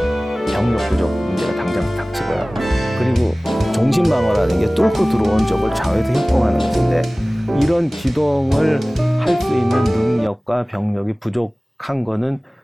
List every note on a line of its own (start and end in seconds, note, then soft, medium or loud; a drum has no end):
0.00 0.43 D2 medium
0.00 0.35 A3 medium
0.00 0.35 D4 medium
0.00 0.35 F#4 medium
0.00 0.35 B4 loud
0.36 0.79 F#3 medium
0.36 0.79 B3 medium
0.36 0.79 D4 medium
0.36 0.79 A4 medium
0.47 0.89 C#2 medium
0.47 snare medium
0.47 closed hi-hat soft
0.77 0.89 D3 medium
0.77 0.89 A3 medium
0.77 0.89 B3 medium
0.77 0.89 G4 medium
0.77 0.87 A4 medium
0.77 0.87 C5 medium
0.77 0.87 D5 medium
0.77 0.87 F5 medium
0.77 snare soft
0.77 open hi-hat soft
0.89 1.77 D2 medium
0.89 1.19 F3 medium
0.89 1.19 A3 medium
0.89 1.19 C4 soft
0.89 1.19 D4 medium
0.89 0.92 E4 medium
0.89 1.19 E4 medium
0.89 kick soft
0.89 open hi-hat soft
0.96 2.59 A3 medium
0.96 1.84 C4 medium
0.96 2.58 D4 medium
0.96 2.58 F4 medium
1.37 snare medium
1.37 closed hi-hat medium
1.67 open hi-hat soft
1.81 2.67 G1 medium
1.81 kick soft
1.81 open hi-hat soft
2.12 2.54 A4 medium
2.12 2.54 B4 medium
2.12 2.54 F5 medium
2.12 2.54 G5 medium
2.40 mid tom medium
2.56 3.14 G3 medium
2.56 3.14 A3 medium
2.56 3.14 C4 medium
2.56 3.14 D4 medium
2.56 3.14 E4 medium
2.56 3.13 A4 medium
2.56 3.13 C5 medium
2.56 3.13 E5 medium
2.56 3.13 A5 medium
2.56 mid tom medium
2.70 3.14 G2 medium
2.70 kick medium
2.70 crash medium
3.15 3.59 E2 medium
3.15 kick soft
3.15 hi-hat pedal medium
3.15 ride medium
3.44 4.02 C3 medium
3.44 4.01 G3 medium
3.44 3.60 G3 medium
3.44 4.02 A3 medium
3.44 3.60 A3 medium
3.44 3.60 C4 medium
3.44 3.60 D4 medium
3.44 4.02 E4 medium
3.44 3.60 E4 medium
3.44 snare soft
3.44 ride soft
3.60 4.03 A2 medium
3.60 kick soft
3.60 ride medium
3.64 3.90 E4 medium
3.92 4.09 G4 medium
4.04 4.18 G2 medium
4.04 4.36 B4 medium
4.04 kick soft
4.04 hi-hat pedal medium
4.04 ride medium
4.18 4.33 E2 medium
4.33 4.48 C2 medium
4.33 4.52 A4 medium
4.33 ride soft
4.49 4.93 E2 medium
4.49 4.77 G3 medium
4.49 4.77 A#3 soft
4.49 4.77 D4 soft
4.49 4.77 E4 soft
4.49 4.77 F#4 medium
4.49 4.82 A#4 medium
4.49 kick soft
4.49 ride medium
4.78 4.89 D3 medium
4.78 4.89 G3 medium
4.78 4.88 A#3 medium
4.78 4.89 E4 medium
4.78 4.97 A4 medium
4.94 5.37 D2 medium
4.94 5.27 G4 medium
4.94 kick soft
4.94 hi-hat pedal soft
4.94 ride medium
5.24 5.42 F#4 medium
5.24 ride soft
5.38 5.82 A1 medium
5.38 5.70 G4 medium
5.38 kick soft
5.38 ride medium
5.69 5.79 C#3 medium
5.69 5.79 G3 medium
5.69 5.79 A3 medium
5.69 5.87 B3 soft
5.69 5.79 E4 medium
5.83 6.11 C#2 medium
5.83 6.16 E4 medium
5.83 kick soft
5.83 hi-hat pedal medium
5.83 ride medium
6.12 6.70 A3 medium
6.12 6.70 C4 medium
6.12 6.70 D4 medium
6.12 6.71 F4 medium
6.12 7.18 F4 medium
6.12 6.71 E5 medium
6.12 muted upright bass stroke soft
6.12 snare medium
6.12 ride medium
6.28 6.72 D2 medium
6.28 6.97 D3 medium
6.28 6.97 F3 medium
6.28 6.97 C4 medium
6.28 kick soft
6.28 ride medium
6.58 snare medium
6.72 7.16 B1 medium
6.72 7.01 A3 medium
6.72 7.01 C4 medium
6.72 7.01 D4 medium
6.72 7.01 E4 medium
6.72 7.01 F4 medium
6.72 kick soft
6.72 hi-hat pedal medium
6.72 ride medium
7.03 ride medium
7.17 7.60 A1 medium
7.17 kick soft
7.48 7.61 A3 medium
7.48 7.61 C4 medium
7.48 7.61 D4 medium
7.48 7.61 E4 medium
7.48 7.61 G4 medium
7.61 8.05 E2 medium
7.61 kick soft
7.61 hi-hat pedal soft
7.61 ride medium
7.92 snare soft
7.92 ride soft
8.06 8.50 F#2 medium
8.06 kick soft
8.06 ride medium
8.48 8.94 A2 medium
8.48 8.95 E3 medium
8.48 8.95 A3 medium
8.48 8.95 C4 medium
8.48 8.95 F#4 medium
8.48 kick soft
8.48 hi-hat pedal medium
8.48 ride medium
8.53 8.97 A3 medium
8.53 8.97 C4 medium
8.53 8.97 E4 medium
8.53 8.97 F#4 medium
8.53 8.97 G#4 medium
8.82 ride medium
8.95 9.24 B2 medium
8.95 9.26 D#4 medium
8.95 kick soft
8.95 ride medium
9.25 9.44 F4 medium
9.25 muted upright bass stroke soft
9.25 snare soft
9.40 9.84 G2 medium
9.40 9.72 G4 medium
9.40 kick soft
9.40 hi-hat pedal soft
9.40 ride medium
9.70 9.81 E3 medium
9.70 10.27 G3 medium
9.70 9.81 B3 medium
9.70 10.27 B3 medium
9.70 9.80 D4 medium
9.70 10.27 D4 medium
9.70 10.27 E4 medium
9.70 9.80 G4 loud
9.70 10.27 G4 medium
9.70 9.89 G#4 medium
9.70 ride soft
9.85 10.27 E2 medium
9.85 10.17 A4 medium
9.85 kick soft
9.85 ride medium
10.18 10.27 D4 medium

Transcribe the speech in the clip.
병력 부족 문제가 당장 닥치고요. 네. 그리고 종신 방어라는 게 뚫고 들어온 적을 좌우에서 협공하는 것인데 이런 기동을 할 수 있는 능력과 병력이 부족한 거는